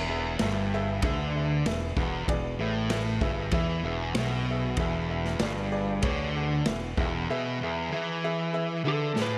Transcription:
Already playing: fingered electric bass E1, overdriven electric guitar E2
0.09 upright piano G#4 B4 E5
0.39 fingered electric bass G1, overdriven electric guitar G2, upright piano G#4 B4 E5, snare, ride bell
0.74 upright piano G#4 B4 E5
1.02 fingered electric bass D2, overdriven electric guitar D3, upright piano G#4 B4 E5, kick, ride bell
1.35 upright piano G#4 B4 E5
1.66 fingered electric bass E1, overdriven electric guitar E2, upright piano G#4 B4 E5, snare, ride bell
1.97 fingered electric bass E1, overdriven electric guitar E2, upright piano G#4 B4 F#5, kick
2.28 fingered electric bass E1, overdriven electric guitar E2, upright piano G#4 B4 D5, kick, ride bell
2.59 fingered electric bass A1, overdriven electric guitar A2, upright piano G#4 B4 E5
2.90 upright piano G#4 B4 E5, snare, ride bell
3.21 fingered electric bass G1, overdriven electric guitar G2, upright piano G#4 B4 E5, kick
3.51 fingered electric bass E2, overdriven electric guitar E3, upright piano G#4 B4 E5, kick, ride bell
3.83 fingered electric bass E1, overdriven electric guitar E2, upright piano G#4 B4 E5 G#5
4.02 upright piano G#5
4.14 fingered electric bass B1, overdriven electric guitar B2, upright piano G#4, snare, ride bell
4.19 upright piano B4 E5 F#5
4.50 upright piano G#4 B4 E5
4.77 fingered electric bass E1, overdriven electric guitar E2, upright piano G#4 B4 E5, kick, ride bell
5.09 upright piano G#4 B4 E5
5.25 snare
5.39 fingered electric bass G1, overdriven electric guitar G2, upright piano G#4 B4 D5, snare, ride bell
5.72 upright piano G#4 B4 D5
6.02 fingered electric bass D2, overdriven electric guitar D3, upright piano G#4 B4 C#5, kick, ride bell
6.36 upright piano G#4 B4 F#5
6.66 fingered electric bass E1, overdriven electric guitar E2, upright piano G#4 B4 E5, snare, ride bell
6.97 fingered electric bass E1, overdriven electric guitar E2, upright piano G#4 B4 E5, kick
7.30 overdriven electric guitar B2, upright piano G#4 B4 E5
7.62 overdriven electric guitar E2, upright piano G#4 B4 E5
7.92 overdriven electric guitar E3, upright piano G#4 B4 E5
8.24 upright piano G#4 B4 E5
8.53 upright piano G#4 B4 E5
8.84 overdriven electric guitar D3, upright piano G#4 B4 E5, lead electric guitar A4
9.16 overdriven electric guitar A2, upright piano G#4 B4 E5, snare
9.22 lead electric guitar B4
9.32 upright piano G#5

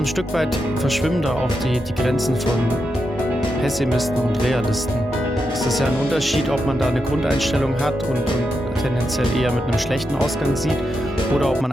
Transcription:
Already playing: picked electric bass G#1, clean electric guitar G#2 D#3 G#3 B3 D#4 G#4, grand piano G#2 B3 D#4 G#4 D#5, analog synth pad G#3 B3 D#4
0.04 closed hi-hat
0.27 grand piano B3 D#4 G#4 D#5, closed hi-hat
0.40 picked electric bass G#1, clean electric guitar G#3 B3 D#4 G#4
0.51 grand piano B3 D#4 G#4 D#5, kick, snare, closed hi-hat
0.64 clean electric guitar G#2 D#3 G#3 B3 D#4 G#4
0.76 grand piano B3 D#4 G#4 C#5, closed hi-hat, floor tom
0.89 clean electric guitar G#3 B3 D#4 G#4
1.00 picked electric bass G#1, grand piano B3 D#4 G#4 B4, kick, closed hi-hat
1.25 grand piano B5, closed hi-hat, floor tom
1.37 clean electric guitar G#3 B3 D#4 G#4
1.49 picked electric bass G#1, grand piano G#5, kick, snare, closed hi-hat
1.61 clean electric guitar G#3 B3 D#4 G#4, floor tom
1.74 picked electric bass F#1, grand piano D#5, closed hi-hat
1.97 picked electric bass G#1, grand piano G#2 B3 F#4 G#4 E5, clean electric guitar G#2 E3 F#3 B3 E4 G#4, analog synth pad G#3 E4 F#4 B4, kick, closed hi-hat
2.21 grand piano B3 F#4 G#4 E5, closed hi-hat
2.34 picked electric bass G#1, clean electric guitar F#3 B3 E4 G#4
2.45 grand piano B3 F#4 G#4 E5, kick, snare, closed hi-hat
2.58 clean electric guitar G#2 E3 F#3 B3 E4 G#4
2.69 grand piano B3 F#4 G#4 E5, closed hi-hat, floor tom
2.82 clean electric guitar F#3 B3 E4 G#4
2.94 picked electric bass G#1, grand piano B3 F#4 G#4 E5, kick, closed hi-hat
3.18 grand piano B3 F#4 G#4 E5, closed hi-hat, floor tom
3.30 clean electric guitar F#3 B3 E4 G#4
3.42 picked electric bass A#1, grand piano B3 F#4 G#4 E5, kick, snare, closed hi-hat
3.55 clean electric guitar F#3 B3 E4 G#4, floor tom
3.67 picked electric bass F#1, grand piano B3 F#4 G#4 C#5, closed hi-hat
3.91 picked electric bass G#1, clean electric guitar G#2 D#3 G#3 B3 D#4 G#4, grand piano G#2 B3 D#4 G#4 D#5, analog synth pad B3 D#4, kick, closed hi-hat
4.15 grand piano B3 D#4 G#4 D#5, closed hi-hat
4.28 picked electric bass G#1, clean electric guitar G#3 B3 D#4 G#4
4.40 grand piano B3 D#4 G#4 D#5, kick, snare, closed hi-hat
4.52 clean electric guitar G#2 D#3 G#3 B3 D#4 G#4
4.64 grand piano B3 D#4 G#4 D#5, closed hi-hat, floor tom
4.75 clean electric guitar G#3 B3 D#4 G#4
4.88 picked electric bass G#1, grand piano B3 D#4 G#4 D#5, kick, closed hi-hat
5.12 grand piano B3 D#4 G#4 B4, closed hi-hat, floor tom
5.24 clean electric guitar G#3 B3 D#4 G#4
5.36 picked electric bass A#1, grand piano B3 D#4 G#4 F#5, kick, snare
5.49 clean electric guitar G#3 B3 D#4 G#4, snare
5.60 picked electric bass F#1, grand piano B3 D#4 G#4 A#4 F#5, snare
5.73 snare
5.84 picked electric bass G#1, clean electric guitar G#2 E3 G#3 C#4 E4 G#4, analog synth pad G#3 C#4 E4, grand piano G#3 C#4 E4 G#4 E5, kick, crash
6.10 closed hi-hat
6.21 clean electric guitar G#3 C#4 E4 G#4
6.33 picked electric bass G#1, grand piano G#4 E5, kick, snare, closed hi-hat
6.45 clean electric guitar G#3 C#4 E4 G#4
6.57 closed hi-hat, floor tom
6.81 picked electric bass G#1, clean electric guitar G#3 C#4 E4 G#4, grand piano G#4 E5, kick, closed hi-hat
7.06 closed hi-hat, floor tom
7.18 clean electric guitar G#3 C#4 E4 G#4
7.30 grand piano E4 C#5, kick, snare, closed hi-hat
7.41 clean electric guitar G#3 C#4 E4 G#4, floor tom
7.54 picked electric bass G#1, clean electric guitar G#2 D#3 G#3 B3 D#4 G#4, analog synth pad B3 D#4, grand piano G#4 D#5, kick, closed hi-hat
7.66 grand piano D#4 B4
7.78 grand piano G#4 C#5, closed hi-hat
8.02 grand piano D#4 B4, closed hi-hat
8.15 clean electric guitar G#3 B3 D#4 G#4, closed hi-hat
8.27 picked electric bass G#1, grand piano G#3 B3 D#4, kick, snare, closed hi-hat
8.39 clean electric guitar G#3 B3 D#4 G#4
8.51 closed hi-hat, floor tom
8.75 picked electric bass G#1, clean electric guitar G#3 B3 D#4 G#4, kick, closed hi-hat
9.00 closed hi-hat, floor tom
9.12 clean electric guitar G#3 B3 D#4 G#4
9.24 kick, snare, closed hi-hat
9.36 clean electric guitar G#3 B3 D#4 G#4, floor tom
9.47 picked electric bass F#1, grand piano A#4 F#5, closed hi-hat
9.72 picked electric bass G#1, clean electric guitar G#2 E3 F#3 B3 E4 G#4, analog synth pad G#3 E4 F#4 B4, grand piano G#4 E5, kick, closed hi-hat
9.97 closed hi-hat
10.08 clean electric guitar F#3 B3 E4 G#4, closed hi-hat
10.20 picked electric bass G#1, grand piano G#4 E5, kick, snare, closed hi-hat
10.32 clean electric guitar F#3 B3 E4 G#4
10.45 grand piano F#3 G#3 E4, closed hi-hat, floor tom
10.68 picked electric bass G#1, clean electric guitar F#3 B3 E4 G#4, grand piano G#4 E5, kick, closed hi-hat
10.94 closed hi-hat, floor tom
11.05 clean electric guitar F#3 B3 E4 G#4
11.17 grand piano E4 C#5, kick, snare, closed hi-hat
11.29 clean electric guitar F#3 B3 E4 G#4, floor tom
11.41 picked electric bass F#1, grand piano F#4 D#5, closed hi-hat
11.53 grand piano G#4 E5, closed hi-hat

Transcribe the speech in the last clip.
ein Stück weit verschwimmen da auch die, die Grenzen von Pessimisten und Realisten. Es ist ja ein Unterschied, ob man da eine Grundeinstellung hat und, und tendenziell eher mit einem schlechten Ausgang sieht oder ob man